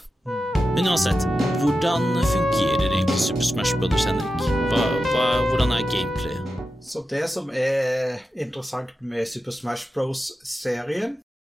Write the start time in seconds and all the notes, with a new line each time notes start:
0.27 B4
0.54 B1 B2 E3 A3 D4 F#4 A4, kick, closed hi-hat
0.83 G4, closed hi-hat
0.98 F#2
1.10 B2 E3 A3 D4 F#4 A4, kick, closed hi-hat
1.25 B1 B2 E3 A3 D4 F#4
1.39 snare, closed hi-hat
1.67 E2 A4, closed hi-hat
1.94 B2 B4, closed hi-hat
2.22 A1 B2 E3 A3 D4 F#4 C#5, kick, closed hi-hat
2.50 B2 E3 A3 D4 E4, closed hi-hat
2.66 D2
2.79 kick, closed hi-hat
2.94 F#2
3.07 snare, closed hi-hat
3.19 B2 E3 A3 D4 F#4
3.35 B1, closed hi-hat
3.63 B1 B4, closed hi-hat
3.90 A1 B2 E3 A3 D4 G4 A4, kick, closed hi-hat
4.19 G4, closed hi-hat
4.34 E2
4.41 C5
4.46 B2 E3 A3 D4 G4 B4, kick, closed hi-hat
4.60 A1 B2 E3 A3 D4 G4
4.75 snare, closed hi-hat
5.04 D2 C5, closed hi-hat
5.32 A1, closed hi-hat
5.59 B1 B2 E3 A3 D4 F#4 B4, kick, closed hi-hat
5.87 B2 E3 A3 D4 F#4, closed hi-hat
6.03 D2
6.16 muted fretless electric bass stroke, kick, closed hi-hat
6.31 F#2
6.45 snare
6.57 B2 E3 A3 D4 F#4, kick
6.72 B1
6.87 snare
6.99 A2, floor tom
7.14 snare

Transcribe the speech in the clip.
Men uansett, hvordan fungerer egentlig Super Smash Brothers, Henrik? Hva, hva, hvordan er gameplayet? Så det som er interessant med Super Smash Bros.-serien,